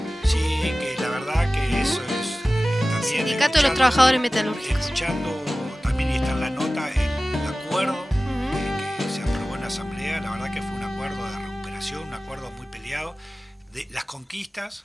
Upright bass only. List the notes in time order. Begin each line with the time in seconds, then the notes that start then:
0.24 D2
1.35 G1
2.45 A1
3.56 D2
4.71 G1
5.85 C2
6.96 D2
8.11 G1
9.26 G1